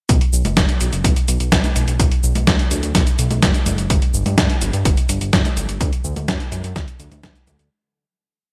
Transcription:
0.09 analog synth bass B1, kick, closed hi-hat, cabasa
0.21 closed hi-hat
0.33 analog synth bass B1, cabasa
0.45 analog synth bass F#1, closed hi-hat, high conga, cabasa
0.57 analog synth bass F#1, kick, snare, closed hi-hat, cabasa
0.69 closed hi-hat
0.81 analog synth bass B1, closed hi-hat, cabasa
0.93 analog synth bass F#1, closed hi-hat, cabasa
1.04 analog synth bass B1, kick, closed hi-hat, cabasa
1.16 closed hi-hat, cabasa
1.28 analog synth bass B1, closed hi-hat, cabasa
1.40 analog synth bass B1, closed hi-hat, cabasa
1.52 analog synth bass B1, kick, snare, closed hi-hat, cabasa
1.64 closed hi-hat, high conga, cabasa
1.76 analog synth bass B1, closed hi-hat, cabasa
1.88 analog synth bass B1, closed hi-hat, cabasa
2.00 analog synth bass B1, kick, closed hi-hat, cabasa
2.12 closed hi-hat
2.23 analog synth bass B1, cabasa
2.35 analog synth bass B1, closed hi-hat, high conga, cabasa
2.47 analog synth bass D2, kick, snare, closed hi-hat, cabasa
2.59 closed hi-hat
2.71 analog synth bass D2, closed hi-hat, cabasa
2.83 analog synth bass D2, closed hi-hat, cabasa
2.95 analog synth bass B1, kick, snare, closed hi-hat, cabasa
3.07 closed hi-hat, cabasa
3.19 analog synth bass B1, closed hi-hat, cabasa
3.31 analog synth bass B1, closed hi-hat, high conga, cabasa
3.42 analog synth bass F#1, kick, snare, closed hi-hat, cabasa
3.54 closed hi-hat, cabasa
3.66 analog synth bass F#1, closed hi-hat, high conga, cabasa
3.78 analog synth bass F#1, closed hi-hat, cabasa
3.90 analog synth bass G1, kick, closed hi-hat, cabasa
4.02 closed hi-hat
4.14 analog synth bass G1, cabasa
4.26 analog synth bass G2, closed hi-hat, high conga, cabasa
4.38 analog synth bass G2, kick, snare, closed hi-hat, cabasa
4.50 closed hi-hat
4.62 analog synth bass G1, closed hi-hat, cabasa
4.73 analog synth bass G2, closed hi-hat, cabasa
4.85 analog synth bass G1, kick, closed hi-hat, cabasa
4.97 closed hi-hat, cabasa
5.09 analog synth bass G1, closed hi-hat, cabasa
5.21 analog synth bass G1, closed hi-hat, cabasa
5.33 analog synth bass G1, kick, snare, closed hi-hat, cabasa
5.45 closed hi-hat, high conga, cabasa
5.57 analog synth bass G1, closed hi-hat, cabasa
5.69 analog synth bass G1, closed hi-hat, cabasa
5.81 analog synth bass D2, kick, closed hi-hat, cabasa
5.93 closed hi-hat, cabasa
6.04 analog synth bass D2, cabasa
6.16 analog synth bass D2, closed hi-hat, high conga, cabasa
6.28 analog synth bass F#2, kick, snare, closed hi-hat, cabasa
6.40 closed hi-hat
6.52 analog synth bass F#2, closed hi-hat, cabasa
6.64 analog synth bass F#2, closed hi-hat, cabasa
6.76 analog synth bass D2, kick, snare, closed hi-hat, cabasa
6.88 closed hi-hat, cabasa
7.00 analog synth bass D2, closed hi-hat, cabasa
7.11 analog synth bass D2, closed hi-hat, high conga, cabasa
7.23 analog synth bass D2, kick, snare, closed hi-hat, cabasa
7.35 closed hi-hat, cabasa
7.47 analog synth bass D2, closed hi-hat, high conga, cabasa
7.59 analog synth bass D2, closed hi-hat, cabasa

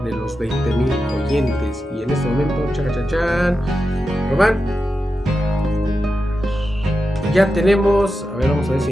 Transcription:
Already playing: upright bass B1, steel-string acoustic guitar F#3 B3 D#4 B4
0.12 nylon-string guitar B4
0.49 upright bass C#2, steel-string acoustic guitar C#3 G#3 D#4 F4 G#4, vibraphone G#4
0.71 vibraphone F4
0.89 upright bass C#2, steel-string acoustic guitar C#3 G#3 D#4 F4 G#4, vibraphone G#4, nylon-string guitar C#5
1.09 vibraphone C#5
1.29 vibraphone D#5
1.47 steel-string acoustic guitar D#4 F4 G#4, vibraphone C#5
2.08 upright bass F#1, steel-string acoustic guitar F#3 A#3 C#4 F#4 G#4
2.49 nylon-string guitar C#5
2.66 steel-string acoustic guitar C#4 F#4 G#4
2.89 nylon-string guitar D#5
3.28 upright bass F#1, nylon-string guitar C#5
3.67 steel-string acoustic guitar F#3 A#3 C#4 F#4 G#4
4.07 upright bass F#1, steel-string acoustic guitar F#3 A#3 C#4 F#4 G#4, nylon-string guitar A#4
4.66 steel-string acoustic guitar C#4 F#4 G#4
5.25 upright bass G#1, steel-string acoustic guitar G#2 D#3 G#3 D#4 G#4 C5
5.65 nylon-string guitar C5
5.85 steel-string acoustic guitar G#3 D#4 G#4 C5
6.04 nylon-string guitar D#5
6.43 nylon-string guitar C5
6.83 steel-string acoustic guitar G#2 D#3 G#3 D#4 G#4 C5
7.23 upright bass G#1, steel-string acoustic guitar G#2 D#3 G#3 D#4 G#4 C5, nylon-string guitar A#4
7.82 steel-string acoustic guitar G#3 D#4 G#4 C5
8.42 upright bass D#2, steel-string acoustic guitar D#3 F#3 D#4 F#4 A#4
8.82 nylon-string guitar C#5

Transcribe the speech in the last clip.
de los 20 mil oyentes. Y en este momento, chacachachán, Román, ya tenemos, a ver, vamos a ver si